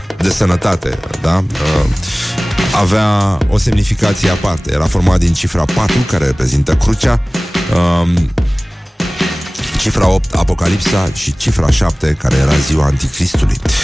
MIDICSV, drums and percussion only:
0, 0, Header, 1, 2, 480
1, 0, Start_track
1, 0, Tempo, 413793
1, 119, Time_signature, 4, 2, 24, 8
1, 16002, End_track
2, 0, Start_track
2, 0, Title_t, "Drums"
2, 119, Note_on_c, 9, 36, 111
2, 235, Note_off_c, 9, 36, 0
2, 239, Note_on_c, 9, 36, 100
2, 355, Note_off_c, 9, 36, 0
2, 358, Note_on_c, 9, 42, 85
2, 359, Note_on_c, 9, 36, 107
2, 474, Note_off_c, 9, 42, 0
2, 475, Note_off_c, 9, 36, 0
2, 479, Note_on_c, 9, 36, 90
2, 595, Note_off_c, 9, 36, 0
2, 599, Note_on_c, 9, 36, 103
2, 715, Note_off_c, 9, 36, 0
2, 719, Note_on_c, 9, 36, 92
2, 835, Note_off_c, 9, 36, 0
2, 839, Note_on_c, 9, 36, 106
2, 839, Note_on_c, 9, 42, 83
2, 955, Note_off_c, 9, 36, 0
2, 955, Note_off_c, 9, 42, 0
2, 960, Note_on_c, 9, 36, 95
2, 1076, Note_off_c, 9, 36, 0
2, 1079, Note_on_c, 9, 36, 108
2, 1195, Note_off_c, 9, 36, 0
2, 1199, Note_on_c, 9, 36, 91
2, 1315, Note_off_c, 9, 36, 0
2, 1319, Note_on_c, 9, 36, 107
2, 1319, Note_on_c, 9, 42, 82
2, 1435, Note_off_c, 9, 36, 0
2, 1435, Note_off_c, 9, 42, 0
2, 1440, Note_on_c, 9, 36, 98
2, 1556, Note_off_c, 9, 36, 0
2, 1799, Note_on_c, 9, 38, 62
2, 1915, Note_off_c, 9, 38, 0
2, 1919, Note_on_c, 9, 38, 74
2, 2035, Note_off_c, 9, 38, 0
2, 2039, Note_on_c, 9, 49, 103
2, 2040, Note_on_c, 9, 36, 123
2, 2155, Note_off_c, 9, 49, 0
2, 2156, Note_off_c, 9, 36, 0
2, 2280, Note_on_c, 9, 42, 82
2, 2396, Note_off_c, 9, 42, 0
2, 2760, Note_on_c, 9, 38, 63
2, 2760, Note_on_c, 9, 42, 83
2, 2876, Note_off_c, 9, 38, 0
2, 2876, Note_off_c, 9, 42, 0
2, 2999, Note_on_c, 9, 38, 122
2, 2999, Note_on_c, 9, 39, 89
2, 3115, Note_off_c, 9, 38, 0
2, 3115, Note_off_c, 9, 39, 0
2, 3239, Note_on_c, 9, 42, 82
2, 3355, Note_off_c, 9, 42, 0
2, 3719, Note_on_c, 9, 46, 95
2, 3835, Note_off_c, 9, 46, 0
2, 3959, Note_on_c, 9, 36, 127
2, 4075, Note_off_c, 9, 36, 0
2, 4199, Note_on_c, 9, 42, 80
2, 4315, Note_off_c, 9, 42, 0
2, 4320, Note_on_c, 9, 36, 111
2, 4436, Note_off_c, 9, 36, 0
2, 4679, Note_on_c, 9, 38, 66
2, 4679, Note_on_c, 9, 42, 77
2, 4795, Note_off_c, 9, 38, 0
2, 4795, Note_off_c, 9, 42, 0
2, 4919, Note_on_c, 9, 38, 127
2, 4919, Note_on_c, 9, 39, 91
2, 5035, Note_off_c, 9, 38, 0
2, 5035, Note_off_c, 9, 39, 0
2, 5159, Note_on_c, 9, 42, 79
2, 5275, Note_off_c, 9, 42, 0
2, 5639, Note_on_c, 9, 36, 62
2, 5639, Note_on_c, 9, 46, 90
2, 5755, Note_off_c, 9, 36, 0
2, 5755, Note_off_c, 9, 46, 0
2, 5879, Note_on_c, 9, 36, 127
2, 5995, Note_off_c, 9, 36, 0
2, 6119, Note_on_c, 9, 42, 77
2, 6235, Note_off_c, 9, 42, 0
2, 6599, Note_on_c, 9, 38, 66
2, 6599, Note_on_c, 9, 42, 75
2, 6715, Note_off_c, 9, 38, 0
2, 6715, Note_off_c, 9, 42, 0
2, 6839, Note_on_c, 9, 38, 123
2, 6839, Note_on_c, 9, 39, 94
2, 6955, Note_off_c, 9, 38, 0
2, 6955, Note_off_c, 9, 39, 0
2, 7079, Note_on_c, 9, 42, 75
2, 7195, Note_off_c, 9, 42, 0
2, 7559, Note_on_c, 9, 46, 91
2, 7675, Note_off_c, 9, 46, 0
2, 7799, Note_on_c, 9, 36, 127
2, 7915, Note_off_c, 9, 36, 0
2, 8039, Note_on_c, 9, 42, 73
2, 8155, Note_off_c, 9, 42, 0
2, 8160, Note_on_c, 9, 36, 109
2, 8276, Note_off_c, 9, 36, 0
2, 8520, Note_on_c, 9, 38, 63
2, 8520, Note_on_c, 9, 42, 76
2, 8636, Note_off_c, 9, 38, 0
2, 8636, Note_off_c, 9, 42, 0
2, 8760, Note_on_c, 9, 38, 117
2, 8760, Note_on_c, 9, 39, 92
2, 8876, Note_off_c, 9, 38, 0
2, 8876, Note_off_c, 9, 39, 0
2, 8999, Note_on_c, 9, 42, 74
2, 9115, Note_off_c, 9, 42, 0
2, 9479, Note_on_c, 9, 36, 65
2, 9480, Note_on_c, 9, 46, 96
2, 9595, Note_off_c, 9, 36, 0
2, 9596, Note_off_c, 9, 46, 0
2, 9719, Note_on_c, 9, 36, 127
2, 9835, Note_off_c, 9, 36, 0
2, 9959, Note_on_c, 9, 42, 78
2, 10075, Note_off_c, 9, 42, 0
2, 10439, Note_on_c, 9, 38, 63
2, 10439, Note_on_c, 9, 42, 76
2, 10555, Note_off_c, 9, 38, 0
2, 10555, Note_off_c, 9, 42, 0
2, 10679, Note_on_c, 9, 38, 118
2, 10679, Note_on_c, 9, 39, 81
2, 10795, Note_off_c, 9, 38, 0
2, 10795, Note_off_c, 9, 39, 0
2, 10920, Note_on_c, 9, 42, 76
2, 11036, Note_off_c, 9, 42, 0
2, 11399, Note_on_c, 9, 46, 95
2, 11515, Note_off_c, 9, 46, 0
2, 11639, Note_on_c, 9, 36, 121
2, 11755, Note_off_c, 9, 36, 0
2, 11879, Note_on_c, 9, 42, 82
2, 11995, Note_off_c, 9, 42, 0
2, 12000, Note_on_c, 9, 36, 106
2, 12116, Note_off_c, 9, 36, 0
2, 12360, Note_on_c, 9, 38, 61
2, 12360, Note_on_c, 9, 42, 78
2, 12476, Note_off_c, 9, 38, 0
2, 12476, Note_off_c, 9, 42, 0
2, 12599, Note_on_c, 9, 38, 110
2, 12599, Note_on_c, 9, 39, 85
2, 12715, Note_off_c, 9, 38, 0
2, 12715, Note_off_c, 9, 39, 0
2, 12840, Note_on_c, 9, 42, 79
2, 12956, Note_off_c, 9, 42, 0
2, 13318, Note_on_c, 9, 46, 100
2, 13319, Note_on_c, 9, 36, 61
2, 13434, Note_off_c, 9, 46, 0
2, 13435, Note_off_c, 9, 36, 0
2, 13559, Note_on_c, 9, 36, 119
2, 13675, Note_off_c, 9, 36, 0
2, 13799, Note_on_c, 9, 42, 80
2, 13915, Note_off_c, 9, 42, 0
2, 14279, Note_on_c, 9, 38, 61
2, 14279, Note_on_c, 9, 42, 85
2, 14395, Note_off_c, 9, 38, 0
2, 14395, Note_off_c, 9, 42, 0
2, 14519, Note_on_c, 9, 38, 109
2, 14519, Note_on_c, 9, 39, 88
2, 14635, Note_off_c, 9, 38, 0
2, 14635, Note_off_c, 9, 39, 0
2, 14758, Note_on_c, 9, 42, 81
2, 14874, Note_off_c, 9, 42, 0
2, 15239, Note_on_c, 9, 46, 105
2, 15355, Note_off_c, 9, 46, 0
2, 15479, Note_on_c, 9, 36, 118
2, 15595, Note_off_c, 9, 36, 0
2, 15719, Note_on_c, 9, 42, 85
2, 15835, Note_off_c, 9, 42, 0
2, 15839, Note_on_c, 9, 36, 102
2, 15955, Note_off_c, 9, 36, 0
2, 16002, End_track
0, 0, End_of_file